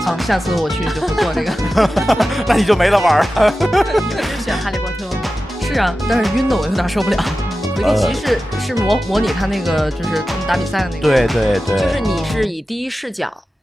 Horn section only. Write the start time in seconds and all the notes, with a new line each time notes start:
0.45 F#4
0.70 A4
1.08 G#4
1.20 A4
1.58 B4
1.97 A4
2.21 C#5
2.97 B4
3.35 A4
3.60 B4
3.73 A4
3.98 G#4
4.49 F#4
4.73 B4
5.11 F#4
5.24 G#4
5.62 B4
5.99 G#4
6.25 C#5
7.00 B4
7.38 G#4
7.63 C#5
7.76 B4
8.01 G#4
8.51 F#4
8.77 B4
9.15 F#4
9.28 G#4
9.65 B4
10.03 G#4
10.28 C#5
11.04 B4
11.42 B4
11.67 B4
11.79 C#5
12.05 C#5